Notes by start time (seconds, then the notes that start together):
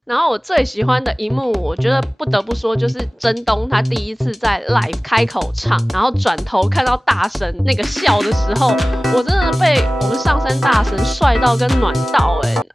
0.58 C2, kick, closed hi-hat
0.82 C3
0.95 closed hi-hat
1.06 C2, kick, closed hi-hat
1.30 C3, closed hi-hat
1.43 closed hi-hat
1.54 C2, kick, closed hi-hat
1.78 C3
1.92 closed hi-hat
2.03 C2, kick, closed hi-hat
2.27 C3
2.40 closed hi-hat
2.51 C2, kick, closed hi-hat
2.75 C3
2.88 closed hi-hat
2.99 C2, kick, closed hi-hat
3.24 C3, kick, closed hi-hat
3.37 closed hi-hat
3.48 C2, kick, closed hi-hat
3.72 C3
3.85 closed hi-hat
3.96 C2, kick, closed hi-hat
4.20 C3
4.34 closed hi-hat
4.45 A#1, kick, closed hi-hat
4.69 A#2
4.82 closed hi-hat
4.93 A#1, kick, closed hi-hat
5.17 A#2, closed hi-hat
5.30 closed hi-hat
5.41 A#1, kick, closed hi-hat
5.66 A#2
5.79 closed hi-hat
5.90 A#1, kick, closed hi-hat
6.14 G2
6.27 closed hi-hat
6.38 G1, kick, closed hi-hat
6.62 G2, closed hi-hat
6.75 closed hi-hat
6.87 G1, kick, closed hi-hat
7.11 G2, kick, closed hi-hat
7.24 closed hi-hat
7.35 G1, kick, closed hi-hat
7.59 G2
7.72 closed hi-hat
7.83 G1, kick, snare, closed hi-hat
7.96 snare
8.08 G2, snare
8.21 snare, closed hi-hat
8.32 C2 C4 E4 G4 B4 E5, kick, closed hi-hat
8.56 C3, cross-stick, open hi-hat
8.69 C4 E4 G4 B4 E5, closed hi-hat
8.80 C2, kick, clap, closed hi-hat
8.93 cross-stick
9.04 C3 C4 E4 G4 B4 E5, open hi-hat
9.17 closed hi-hat
9.28 C2, kick, closed hi-hat
9.42 C4 E4 G4 B4 E5
9.53 C3, open hi-hat
9.66 closed hi-hat
9.77 C2 C4 E4 G4 B4 E5, kick, clap, closed hi-hat
10.01 C3, open hi-hat
10.14 closed hi-hat
10.25 C2 C4 E4 G4 B4 E5, kick, closed hi-hat
10.50 C3, cross-stick, open hi-hat
10.63 C4 E4 G4 B4 E5, closed hi-hat
10.74 C2, kick, clap, closed hi-hat
10.87 cross-stick, clap
10.98 C3 C4 E4 G4 B4 E5, kick, open hi-hat
11.11 closed hi-hat
11.22 C2, kick, closed hi-hat
11.35 C4 E4 G4 B4 E5
11.46 C3, open hi-hat
11.59 closed hi-hat
11.70 C2 C4 E4 G4 B4 E5, kick, clap, closed hi-hat
11.95 C3, open hi-hat
12.08 closed hi-hat
12.19 A#1 C4 F4 A4 A#4 D5, kick, closed hi-hat
12.43 A#2, cross-stick, open hi-hat
12.56 C4 F4 A4 A#4 D5, closed hi-hat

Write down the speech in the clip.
然后我最喜欢的一幕，我觉得不得不说就是真东他第一次在 live 开口唱，然后转头看到大神那个笑的时候，我真的被我们上山大神帅到跟暖到哎、欸！